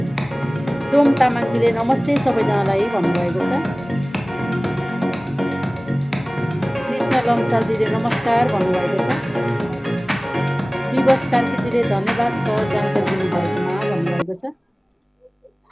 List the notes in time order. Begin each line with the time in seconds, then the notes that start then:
Already playing: C#3 G#3 A#3 F5
0.06 shaker
0.18 G#3, finger snap, kick, shaker
0.31 C#4 G#4 A#4, shaker
0.43 G#1 A#3, shaker
0.56 F4, shaker
0.67 A#1 G#3 C#4 G#4 A#4, kick, closed hi-hat, shaker
0.80 C#4 G#4 A#4, closed hi-hat, shaker
0.92 A#3, shaker
1.05 A#2 C#4 G#4 A#4, closed hi-hat, shaker
1.17 C#4, finger snap, kick, closed hi-hat, shaker
1.30 A#1 G#4, closed hi-hat, shaker
1.42 A#2 C#4 F4 G#4 C#5 D#5, shaker
1.55 A#4, closed hi-hat, shaker
1.66 A#1 G#4 F5, kick, closed hi-hat, shaker
1.80 C#5, closed hi-hat, shaker
1.91 A#1 A#4, shaker
2.05 closed hi-hat, shaker
2.16 G#3 G#5, finger snap, kick, closed hi-hat, shaker
2.29 C#4 G#4 A#4, closed hi-hat, shaker
2.41 F#1 C#3 F#3 A#3 F4 F#4 A#4 A#5, shaker
2.54 F4, closed hi-hat, shaker
2.66 F#3, kick, closed hi-hat, shaker
2.79 C#4 F4 F#4 A#4, closed hi-hat, shaker
2.90 A#3, shaker
3.03 F#2 F4 F#4 A#4, closed hi-hat, shaker
3.15 C#4, finger snap, kick, closed hi-hat, shaker
3.28 F#1 F#4, closed hi-hat, shaker
3.40 F#2 F4 F#4 A#4, shaker
3.53 A#4, closed hi-hat, shaker
3.65 F2 F#4, kick, closed hi-hat, shaker
3.78 C#5, closed hi-hat, shaker
3.89 F#1 A#4, shaker
4.03 closed hi-hat, shaker
4.14 F#3, finger snap, kick, closed hi-hat, shaker
4.27 C#4 F4 F#4 A#4, closed hi-hat, shaker
4.39 F1 A#3, shaker
4.52 F4, closed hi-hat, shaker
4.64 F#1 F#3 F4 F#4 A#4, kick, closed hi-hat, shaker
4.77 C#4 F4 F#4 A#4, closed hi-hat, shaker
4.89 A#3, shaker
5.02 F#2 F4 F#4 A#4, closed hi-hat, shaker
5.14 C#4, finger snap, kick, closed hi-hat, shaker
5.27 F#1 F#4, closed hi-hat, shaker
5.38 F#2 F4 F#4 A#4, shaker
5.51 A#4, closed hi-hat, shaker
5.63 F#1 F#4, kick, closed hi-hat, shaker
5.76 C#5, closed hi-hat, shaker
5.88 F#1 A#4, shaker
6.01 closed hi-hat, shaker
6.13 F#3, finger snap, kick, closed hi-hat, shaker
6.26 C#4 F4 F#4 A#4, closed hi-hat, shaker
6.37 G#1 A#3, shaker
6.51 F4, closed hi-hat, shaker
6.62 A#1 G#3 C#4 G#4 A#4 F5, muted clean electric guitar stroke, kick, closed hi-hat, shaker
6.75 C#4 F4 G#4 C5 C#5, closed hi-hat, shaker
6.87 A#3 F4 G#4 C#5, shaker
7.00 A#2 C#4 G#4 A#4, muted clean electric guitar stroke, closed hi-hat, shaker
7.12 C#4, muted clean electric guitar stroke, kick, snare, clap, closed hi-hat, shaker
7.25 A#1 F4 G#4 C#5, closed hi-hat, shaker
7.37 A#2 C#4 F4 G#4 A#4, shaker
7.50 A#4, muted clean electric guitar stroke, closed hi-hat, shaker
7.61 A#1 G#4, kick, closed hi-hat, shaker
7.74 C#5, muted clean electric guitar stroke, closed hi-hat, shaker
7.86 A#1 F4 G#4 A#4 C#5, shaker
7.99 muted clean electric guitar stroke, closed hi-hat, shaker
8.11 G#3 F4 G#4 C#5, kick, snare, clap, closed hi-hat, shaker
8.24 C#4 G#4 A#4, muted clean electric guitar stroke, closed hi-hat, shaker
8.36 G#1 A#3, muted clean electric guitar stroke, shaker
8.49 F4 G#4 C#5, closed hi-hat, shaker
8.60 A#1 G#3 C#4 G#4 A#4 C5, muted clean electric guitar stroke, kick, closed hi-hat, shaker
8.74 C#4 F4 G#4 A#4 C#5, closed hi-hat, shaker
8.85 A#3 F4 G#4 C#5, shaker
8.98 A#2 C#4 G#4 A#4, muted clean electric guitar stroke, closed hi-hat, shaker
9.10 C#4, muted clean electric guitar stroke, kick, snare, clap, closed hi-hat, shaker
9.23 A#1 F4 G#4 C#5, closed hi-hat, shaker
9.35 A#2 C#4 F4 G#4 A#4, muted clean electric guitar stroke, shaker
9.48 A#4, muted clean electric guitar stroke, closed hi-hat, shaker
9.60 A#1 G#4, kick, closed hi-hat, shaker
9.73 C#5, muted clean electric guitar stroke, closed hi-hat, shaker
9.84 A#1 F4 G#4 A#4 C#5, shaker
9.98 muted clean electric guitar stroke, closed hi-hat, shaker
10.09 G#3, kick, snare, clap, closed hi-hat, shaker
10.22 C#4 G#4 A#4, muted clean electric guitar stroke, closed hi-hat, shaker
10.34 F#1 C#3 F#3 A#3 F4 F#4 A#4 C#5, shaker
10.47 F4, muted clean electric guitar stroke, closed hi-hat, shaker
10.59 F#3, muted clean electric guitar stroke, kick, closed hi-hat, shaker
10.72 C#4 F4 F#4 A#4 C#5, closed hi-hat, shaker
10.84 A#3 F4 A#4 C#5, shaker
10.97 F#2 F4 F#4 A#4, muted clean electric guitar stroke, closed hi-hat, shaker
11.09 C#4, muted clean electric guitar stroke, kick, snare, clap, closed hi-hat, shaker
11.22 F#1 F4 F#4 A#4 C#5, closed hi-hat, shaker
11.33 F#2 F4 F#4 A#4, shaker
11.47 A#4, muted clean electric guitar stroke, closed hi-hat, shaker
11.58 F2 F#4, kick, closed hi-hat, shaker
11.71 C#5, muted clean electric guitar stroke, closed hi-hat, shaker
11.83 F#1 F4 A#4 C#5, shaker
11.96 muted clean electric guitar stroke, closed hi-hat, shaker
12.08 F#3 F4 A#4 C#5, kick, snare, clap, closed hi-hat, shaker
12.21 C#4 F4 F#4 A#4, muted clean electric guitar stroke, closed hi-hat, shaker
12.33 F#1 A#3, muted clean electric guitar stroke, shaker
12.46 F4 A#4 C#5, closed hi-hat, shaker
12.57 G#1 F#3 G#3 C#4 D#4 F#4 G#4, kick, closed hi-hat, shaker
12.70 C#4 F#4 G#4 C#5, closed hi-hat, shaker
12.82 G#3 F#4 G#4 C#5, shaker
12.95 G#2 C#4 F#4 G#4, muted clean electric guitar stroke, closed hi-hat, shaker
13.07 C#4, muted clean electric guitar stroke, kick, snare, clap, closed hi-hat, shaker
13.20 G#1 F#4 G#4 C#5, closed hi-hat, shaker
13.32 G#2 C#4 D#4 F#4 G#4, shaker
13.45 G#4, muted clean electric guitar stroke, closed hi-hat, shaker
13.57 F#4
13.70 C#5, muted clean electric guitar stroke
13.81 F#4 G#4 C#5
13.94 muted clean electric guitar stroke
14.06 F#3 F#4 G#4 C#5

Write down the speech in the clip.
सोम तामाङजीले नमस्ते सबैजनालाई भन्नुभएको छ। कृष्ण लम्सालजीले नमस्कार भन्नुभएको छ। विवश कार्कीजीले धन्यवाद सर जानकारी दिनुभएकोमा भन्नुभएको छ।